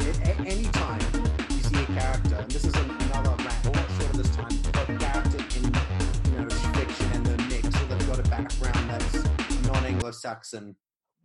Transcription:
0.00 D#1 D#2, cross-stick, snare, closed hi-hat, open hi-hat, high conga, shaker
0.14 closed hi-hat, mid tom, shaker
0.25 D#2, kick, closed hi-hat, shaker
0.39 D#3, cross-stick, high conga
0.50 D#1, closed hi-hat, open hi-hat, shaker
0.64 D#2, closed hi-hat, shaker
0.75 D#2, kick, snare, clap, closed hi-hat, high conga, shaker
0.89 A#3 D#4 A#4, mid tom
1.00 D#1 D#2, snare, closed hi-hat, open hi-hat, shaker
1.14 A#3 D#4 A#4, snare, closed hi-hat, high conga, shaker
1.25 D#2, kick, cross-stick, closed hi-hat, shaker
1.39 snare
1.49 D#1, snare, closed hi-hat, open hi-hat, high conga, shaker
1.64 A#2, closed hi-hat, mid tom, shaker
1.75 C#3, kick, snare, clap, closed hi-hat, shaker
1.89 F#2, high conga
2.00 D#1 D#2, closed hi-hat, open hi-hat, shaker
2.13 closed hi-hat, mid tom, shaker
2.25 D#2, kick, closed hi-hat, high conga, shaker
2.39 D#3, cross-stick
2.50 D#1, closed hi-hat, open hi-hat, shaker
2.64 D#2, kick, closed hi-hat, high conga, shaker
2.75 D#2, kick, snare, clap, closed hi-hat, shaker
2.89 A#3 D#4 A#4, snare
3.00 D#1 D#2, snare, closed hi-hat, open hi-hat, high conga, shaker
3.13 A#3 D#4 A#4, closed hi-hat, mid tom, shaker
3.25 D#2, kick, cross-stick, closed hi-hat, shaker
3.39 snare, high conga
3.49 D#1, closed hi-hat, open hi-hat, shaker
3.64 A#2, closed hi-hat, mid tom, shaker
3.75 C#3, kick, snare, clap, closed hi-hat, high conga, shaker
3.89 F#2
4.00 D#1 D#2, cross-stick, snare, closed hi-hat, open hi-hat, shaker
4.14 closed hi-hat, mid tom, high conga, shaker
4.25 D#2, kick, closed hi-hat, shaker
4.39 D#3, cross-stick
4.49 D#1, closed hi-hat, open hi-hat, high conga, shaker
4.64 D#2, closed hi-hat, shaker
4.75 D#2, kick, snare, clap, closed hi-hat, shaker
4.89 A#3 D#4 A#4, mid tom, high conga
5.00 D#1 D#2, snare, closed hi-hat, open hi-hat, shaker
5.13 A#3 D#4 A#4, snare, closed hi-hat, shaker
5.25 D#2, kick, cross-stick, closed hi-hat, high conga, shaker
5.39 snare
5.50 D#1, snare, closed hi-hat, open hi-hat, shaker
5.64 A#2, closed hi-hat, mid tom, high conga, shaker
5.75 C#3, kick, snare, clap, closed hi-hat, shaker
5.89 F#2
6.00 D#1 D#2, cross-stick, snare, closed hi-hat, open hi-hat, high conga, shaker
6.13 closed hi-hat, mid tom, shaker
6.25 D#2, kick, closed hi-hat, shaker
6.39 D#3, cross-stick, high conga
6.50 D#1 D#2 A#3 D#4 A#4, closed hi-hat, open hi-hat, shaker
6.64 D#3 A#3 D#4 A#4, kick, closed hi-hat, shaker
6.75 D#2, kick, snare, clap, closed hi-hat, high conga, shaker
6.88 snare
7.00 D#1 F#2 A#3 D#4 A#4, snare, closed hi-hat, open hi-hat, shaker
7.13 closed hi-hat, mid tom, high conga, shaker
7.25 D#2, kick, cross-stick, closed hi-hat, high conga, shaker
7.39 snare
7.50 D#1, closed hi-hat, open hi-hat, shaker
7.64 A#2, closed hi-hat, mid tom, high conga, shaker
7.74 C#3, kick, snare, clap, closed hi-hat, shaker
7.89 F#2
8.00 D#1 D#2, cross-stick, snare, closed hi-hat, open hi-hat, high conga, shaker
8.14 closed hi-hat, mid tom, shaker
8.25 D#2, kick, closed hi-hat, shaker
8.39 D#3, cross-stick, high conga
8.49 D#1, closed hi-hat, open hi-hat, shaker
8.64 D#2, closed hi-hat, shaker
8.75 D#2, kick, snare, clap, closed hi-hat, high conga, shaker
8.89 A#3 D#4 A#4, mid tom
9.00 D#1 D#2, snare, closed hi-hat, open hi-hat, shaker
9.14 A#3 D#4 A#4, snare, closed hi-hat, high conga, shaker
9.25 D#2, kick, cross-stick, closed hi-hat, shaker
9.39 snare
9.50 D#1, snare, closed hi-hat, open hi-hat, high conga, shaker
9.64 A#2, closed hi-hat, mid tom, shaker
9.75 C#3, kick, snare, clap, closed hi-hat, shaker
9.89 F#2, high conga

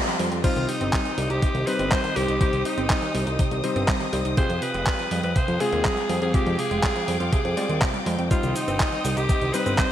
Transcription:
Already playing: G3 C4 F4 D5 F5 G5 C6
0.07 F3, closed hi-hat
0.19 F2 G3, open hi-hat
0.32 F2 C4, closed hi-hat
0.44 C3 G3 C4 D#4 F4 G4 C5 D#5 D#6, kick, closed hi-hat, crash
0.56 C2 D#3, closed hi-hat
0.69 C3 D#4, open hi-hat
0.81 G1 C4, closed hi-hat
0.93 G3, kick, clap, closed hi-hat
1.05 D#3, closed hi-hat
1.18 C2 G3, open hi-hat
1.30 C2 D#4 G4, closed hi-hat
1.42 C3, kick, closed hi-hat
1.55 C2 D#3, closed hi-hat
1.67 C3 G3 C4 D#4 B4 C5, open hi-hat
1.79 G1 C4, closed hi-hat
1.92 G3 C5, kick, clap, closed hi-hat
2.04 D#3, closed hi-hat
2.16 C2 G3 C4 D#4 G4 C5, open hi-hat
2.28 C2 D#4, closed hi-hat
2.41 C3 G3 C4 D#4 G4 C5, kick, closed hi-hat
2.53 C2 D#3, closed hi-hat
2.65 C3 D#4, open hi-hat
2.78 G1 C4, closed hi-hat
2.90 G3, kick, clap, closed hi-hat
3.02 D#3, closed hi-hat
3.15 C2 G3, open hi-hat
3.27 C2 D#4, closed hi-hat
3.39 C3, kick, closed hi-hat
3.51 C2 D#3, closed hi-hat
3.64 C3 G3 C4 D#4 C5, open hi-hat
3.76 G1 C4, closed hi-hat
3.88 G3, kick, clap, closed hi-hat
4.01 D#3, closed hi-hat
4.13 C2 G3 C4 D#4 C5, open hi-hat
4.25 C2 D#4, closed hi-hat
4.37 C3 C4 F4 G4 G#4 C5 F5 G5, kick, closed hi-hat
4.50 F2 F3, closed hi-hat
4.62 C3 B4, open hi-hat
4.74 F1 G#3, closed hi-hat
4.87 G3, kick, clap, closed hi-hat
4.99 F3, closed hi-hat
5.11 F2 G3, open hi-hat
5.23 F2 C4 B4, closed hi-hat
5.36 C3 C5, kick, closed hi-hat
5.48 F2 F3, closed hi-hat
5.60 C3 G#3 C4 F4 G#4, open hi-hat
5.73 D#2 G#3, closed hi-hat
5.85 G3, kick, clap, closed hi-hat
5.97 F3, closed hi-hat
6.09 F2 G3 C4 F4 G#4, open hi-hat
6.22 F2 C4 G#4, closed hi-hat
6.34 C3 G#3 C4 F4 G4 G#4 D6, kick, closed hi-hat
6.46 F2 F3, closed hi-hat
6.59 C3 G#4, open hi-hat
6.71 F1 G#3, closed hi-hat
6.83 G3, kick, clap, closed hi-hat
6.96 F3, closed hi-hat
7.08 F2 G3, open hi-hat
7.20 F2 C4 F4, closed hi-hat
7.32 C3 G#4, kick, closed hi-hat
7.45 F2 F3, closed hi-hat
7.57 G3 G#3 C4 F4 D5, open hi-hat
7.69 D#2 G#3, closed hi-hat
7.82 C3, kick, clap, closed hi-hat
7.94 G3, closed hi-hat
8.06 F2 G#3, open hi-hat
8.19 F2 C4, closed hi-hat
8.31 C3 G3 C4 D#4 F4 C5 D#5 D#6, kick, closed hi-hat, cabasa
8.43 C2 D#3, closed hi-hat, cabasa
8.55 C3 D#4, open hi-hat, cabasa
8.68 G1 C4, closed hi-hat, cabasa
8.80 G3, kick, clap, closed hi-hat, cabasa
8.92 D#3, closed hi-hat
9.05 C2 G3, open hi-hat, cabasa
9.17 C2 D#4 G4, closed hi-hat, cabasa
9.29 C3, kick, closed hi-hat, cabasa
9.42 C2 D#3, closed hi-hat
9.54 C3 G3 C4 D#4 B4 C5, open hi-hat, cabasa
9.66 G1 C4, closed hi-hat, cabasa
9.78 G3 C5, kick, clap, closed hi-hat, cabasa

